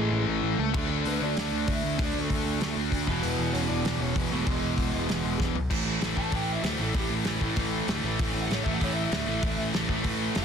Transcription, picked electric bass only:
0.00 0.10 A1 medium
0.11 0.25 A1 loud
0.27 0.41 A1 medium
0.43 0.57 A1 medium
0.58 0.72 C#2 medium
0.74 0.88 D2 loud
0.89 1.03 D2 medium
1.06 1.19 D2 loud
1.21 1.35 D2 medium
1.37 1.51 D2 medium
1.52 1.66 D2 medium
1.68 1.81 D2 medium
1.84 1.97 D2 medium
1.99 2.13 D2 loud
2.14 2.28 D2 medium
2.30 2.44 D2 medium
2.45 2.59 D2 medium
2.61 2.74 D2 loud
2.76 2.90 D2 medium
2.92 3.05 D2 medium
3.08 3.21 E1 medium
3.23 3.37 E1 loud
3.38 3.52 E1 medium
3.54 3.67 E1 medium
3.69 3.83 E1 medium
3.85 3.98 E1 loud
4.01 4.14 E1 medium
4.16 4.29 E1 medium
4.32 4.45 E1 loud
4.47 4.60 E1 loud
4.62 4.76 E1 loud
4.78 4.92 E1 medium
4.93 5.07 E1 medium
5.09 5.23 E1 loud
5.24 5.38 E1 loud
5.40 5.53 E1 loud
5.55 5.69 B1 loud
5.71 5.83 A1 loud
5.85 5.97 A1 medium
6.01 6.13 A1 medium
6.17 6.29 A1 medium
6.32 6.56 A1 loud
6.64 6.76 D2 medium
6.79 6.91 A1 medium
6.95 7.07 A1 loud
7.10 7.22 A1 medium
7.26 7.38 A1 medium
7.41 7.53 A1 medium
7.57 7.81 A1 medium
7.88 8.00 D2 medium
8.04 8.16 A1 medium
8.20 8.32 A1 loud
8.34 8.46 A1 medium
8.50 8.62 A1 medium
8.66 8.78 A1 medium
8.81 9.05 A1 loud
9.12 9.24 D2 medium
9.27 9.39 A1 medium
9.43 9.55 A1 loud
9.58 9.70 A1 medium
9.74 9.86 A1 medium
9.89 10.01 A1 medium
10.04 10.29 A1 medium
10.36 10.45 F1 loud

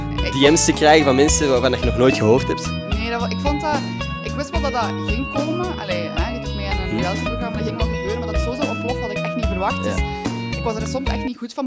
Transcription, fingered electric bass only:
0.00 0.17 A1 medium
0.45 0.74 A1 medium
0.74 0.99 D2 medium
1.01 1.27 F#2 medium
1.29 1.41 E2 medium
1.55 1.81 E2 medium
1.83 1.95 B1 medium
2.09 2.35 G#2 medium
2.37 2.50 B1 medium
2.65 2.77 E2 medium
2.92 3.05 F#2 medium
3.20 3.45 F#2 medium
3.47 3.59 C#2 loud
3.72 3.98 A#2 medium
3.99 4.13 C#2 medium
4.27 4.40 D#2 medium
4.56 4.68 G#2 medium
4.81 5.07 G#2 medium
5.09 5.22 D#2 loud
5.36 5.62 B2 medium
5.63 5.76 D#2 medium
5.91 6.03 G#2 medium
6.18 6.31 C#2 medium
6.46 6.71 C#2 medium
6.73 6.85 G#1 loud
6.99 7.25 E2 medium
7.26 7.39 G#1 medium
7.54 7.67 D#2 medium
7.82 7.94 E2 medium
8.07 8.33 E2 medium
8.35 8.48 B1 loud
8.63 8.88 G#2 medium
8.89 9.02 B1 medium
9.16 9.29 E3 medium
9.44 9.57 F#2 medium
9.71 9.97 F#2 medium
9.98 10.11 C#2 loud
10.26 10.51 A#2 medium
10.52 10.65 C#2 medium
10.79 10.92 D#2 medium
11.07 11.20 G#2 medium

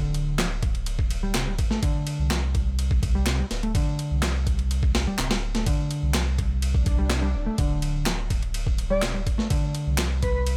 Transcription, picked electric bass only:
0.00 0.38 D3 medium
0.39 0.44 F3 medium
1.23 1.34 G3 medium
1.35 1.46 C3 medium
1.47 1.52 G3 medium
1.71 1.79 A3 medium
1.83 2.30 D3 medium
2.31 2.36 F3 medium
3.15 3.26 G3 medium
3.27 3.38 C3 medium
3.39 3.44 G3 medium
3.63 3.71 A3 medium
3.75 4.22 D3 medium
4.23 4.28 F3 medium
5.07 5.18 G3 medium
5.18 5.30 C3 medium
5.31 5.36 G3 medium
5.55 5.63 A3 medium
5.67 6.14 D3 medium
6.15 6.20 F3 medium
6.99 7.09 G3 medium
7.10 7.22 C3 medium
7.22 7.27 G3 medium
7.46 7.54 A3 medium
7.58 8.05 D3 medium
8.06 8.11 F3 medium
8.90 9.01 G3 medium
9.02 9.13 C3 medium
9.14 9.19 G3 medium
9.38 9.46 A3 medium
9.50 9.97 D3 medium
9.98 10.03 F3 medium

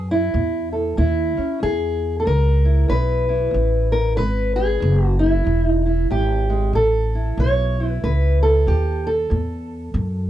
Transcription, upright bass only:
0.00 0.33 F#2 medium
0.34 0.96 E2 medium
0.98 1.35 D#2 medium
1.38 muted upright bass stroke soft
1.63 2.25 E2 medium
2.27 2.89 C#2 medium
2.90 3.52 B1 medium
3.54 4.16 A1 medium
4.18 4.80 G#1 medium
4.82 5.44 F#1 medium
5.46 6.08 E1 medium
6.10 6.72 G#1 medium
6.73 7.36 A1 medium
7.37 8.00 B1 medium
8.04 8.65 C#2 medium
8.67 9.29 D#2 medium
9.31 9.93 E2 medium
9.94 10.30 F#2 medium

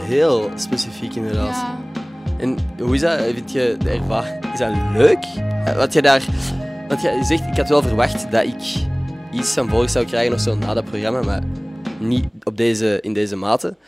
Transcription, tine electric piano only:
0.00 0.10 F2 loud
0.00 1.65 D#3 medium
0.00 2.26 F3 medium
0.10 0.70 F2 medium
0.39 2.86 G#3 medium
0.71 1.32 F2 medium
1.02 3.49 C4 medium
1.33 2.57 F2 loud
1.66 3.82 D#3 medium
2.27 3.81 F3 medium
2.58 3.16 F2 medium
2.87 3.80 G#3 medium
3.17 3.79 F2 medium
3.50 3.81 C4 medium
3.80 5.04 F2 loud
4.14 6.60 D#3 medium
4.74 7.21 F3 medium
5.05 5.65 F2 medium
5.34 7.81 G#3 medium
5.66 6.27 F2 medium
5.97 8.44 C4 loud
6.28 7.52 F2 loud
6.61 8.77 D#3 medium
7.22 8.76 F3 medium
7.53 8.11 F2 medium
7.82 8.75 G#3 medium
8.12 8.74 F2 medium
8.45 8.76 C4 medium
8.75 9.98 F2 loud
9.09 11.55 D#3 medium
9.69 12.16 F3 medium
10.00 10.60 F2 medium
10.29 12.30 G#3 medium
10.61 11.22 F2 medium
10.92 12.30 C4 medium
11.23 12.30 F2 loud
11.56 12.30 D#3 medium
12.17 12.30 F3 medium

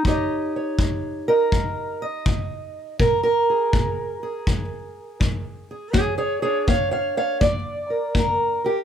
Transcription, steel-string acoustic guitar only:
0.05 0.74 D#3 medium
0.05 2.97 D#4 medium
0.05 2.97 G4 medium
0.05 0.55 C#5 soft
0.05 1.28 D#5 medium
0.56 1.28 C#5 soft
0.79 1.48 D#3 medium
1.28 2.01 A#4 loud
1.28 2.01 D#5 medium
1.52 2.21 D#3 medium
2.02 2.99 D#5 medium
2.26 2.95 D#3 medium
2.99 3.68 A#2 medium
2.99 3.22 A#4 medium
3.23 5.44 A#4 loud
3.50 4.22 G#4 soft
3.73 4.41 A#2 medium
4.23 5.70 G#4 medium
4.47 5.16 A#2 medium
5.20 5.89 A#2 medium
5.71 5.93 G#4 soft
5.93 6.62 A#3 medium
5.93 6.17 G#4 loud
5.93 6.17 C#5 loud
6.18 6.41 G#4 medium
6.18 6.41 C#5 medium
6.42 8.84 D4 soft
6.42 6.67 G#4 medium
6.42 6.66 C#5 medium
6.67 7.36 A#3 medium
6.67 6.90 C#5 medium
6.67 6.91 F5 loud
6.91 7.16 C#5 medium
6.91 7.17 F5 medium
7.17 7.41 C#5 medium
7.17 7.40 F5 medium
7.41 8.10 A#3 medium
7.41 8.15 D5 loud
7.90 8.15 A#4 soft
8.15 8.84 A#3 medium
8.15 8.63 A#4 medium
8.64 8.84 G4 medium
8.64 8.84 A#4 soft

